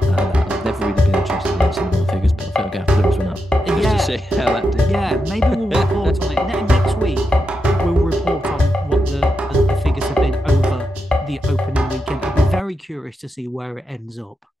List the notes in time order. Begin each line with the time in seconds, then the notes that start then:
0.02 cowbell, djembe bass, shekere
0.18 bombo rim, cowbell, djembe slap
0.34 bombo low, djembe slap
0.50 cowbell, djembe slap, shekere
0.66 djembe slap
0.81 cowbell, djembe slap
0.97 bombo rim, bombo low, cowbell, djembe slap, djembe bass, shekere
1.14 bombo rim, djembe slap
1.30 cowbell, djembe slap
1.45 djembe slap, djembe tone, shekere
1.60 bombo rim, bombo low, cowbell, djembe slap
1.77 djembe slap
1.92 cowbell, djembe bass, shekere
2.08 bombo rim, cowbell, djembe tone
2.24 bombo low
2.40 cowbell, djembe slap, shekere
2.56 bombo rim
2.72 cowbell, djembe tone
2.88 bombo rim, bombo low, cowbell, djembe slap, djembe bass, shekere
3.04 bombo rim, djembe bass
3.20 cowbell
3.36 djembe slap, djembe tone, shekere
3.52 bombo rim, bombo low, cowbell, djembe tone
3.69 djembe slap
3.83 cowbell, djembe bass, shekere
3.99 bombo rim, cowbell, djembe tone
4.31 cowbell, djembe slap, djembe tone, shekere
4.47 bombo rim, djembe slap
4.63 djembe tone, djembe bass
4.79 bombo rim, bombo low, cowbell, djembe bass, shekere
4.94 bombo rim
5.11 cowbell, djembe slap, djembe tone
5.26 djembe slap, djembe tone, shekere
5.42 bombo rim, bombo low, cowbell
5.59 djembe slap
5.74 bombo rim, cowbell, djembe slap, djembe bass, shekere
5.90 cowbell, djembe tone
6.06 bombo rim, bombo low, djembe bass
6.21 bombo rim, cowbell, djembe slap, djembe tone, shekere
6.37 bombo rim, djembe tone
6.54 bombo rim, cowbell, djembe slap, djembe tone
6.69 bombo rim, bombo low, cowbell, djembe slap, djembe bass, shekere
6.85 bombo rim, djembe tone
7.01 cowbell, djembe bass
7.17 djembe slap, djembe tone, shekere
7.32 bombo rim, bombo low, cowbell, djembe tone
7.49 djembe slap
7.64 cowbell, djembe slap, djembe bass, shekere
7.80 bombo rim, cowbell, djembe tone
7.96 bombo low, djembe bass
8.12 cowbell, djembe slap, djembe tone, shekere
8.27 bombo rim, djembe tone
8.44 cowbell, djembe slap, djembe tone
8.59 bombo rim, bombo low, cowbell, djembe slap, djembe bass, shekere
8.75 bombo rim
8.92 cowbell, djembe bass
9.06 djembe slap, djembe tone, shekere
9.23 bombo rim, bombo low, cowbell, djembe tone
9.39 djembe slap
9.53 cowbell, djembe bass, shekere
9.69 bombo rim, cowbell, djembe tone
9.85 bombo low, djembe tone
10.01 cowbell, djembe slap, shekere
10.17 bombo rim, djembe bass
10.33 cowbell, djembe tone
10.48 bombo rim, bombo low, cowbell, djembe slap, djembe tone, djembe bass, shekere
10.63 bombo rim, djembe slap
10.80 cowbell
10.96 djembe slap, djembe tone, shekere
11.11 bombo rim, bombo low, cowbell
11.43 cowbell, djembe bass, shekere
11.59 bombo rim, cowbell, djembe tone
11.75 bombo low, djembe slap
11.91 cowbell, djembe slap, shekere
12.08 djembe slap
12.22 cowbell, djembe slap, djembe tone
12.37 bombo rim, bombo low, cowbell, djembe slap, djembe tone, djembe bass, shekere
12.54 bombo rim, djembe slap